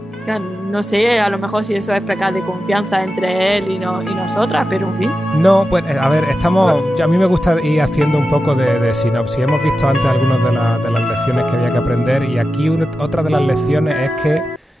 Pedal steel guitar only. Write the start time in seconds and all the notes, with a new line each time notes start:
Already playing: E4
0.13 C#5
2.10 B4
3.07 A4
4.07 G#4
5.04 C#5
6.03 B4
8.01 A4
9.48 B4
9.95 C#5
10.96 E5
13.90 E4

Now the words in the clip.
no sé, a lo mejor si eso es pecado de confianza entre él y, no, y nosotras, pero en fin. No, pues a ver, estamos. A mí me gusta ir haciendo un poco de, de sinopsis. Hemos visto antes algunas de, de las lecciones que había que aprender, y aquí otra de las lecciones es que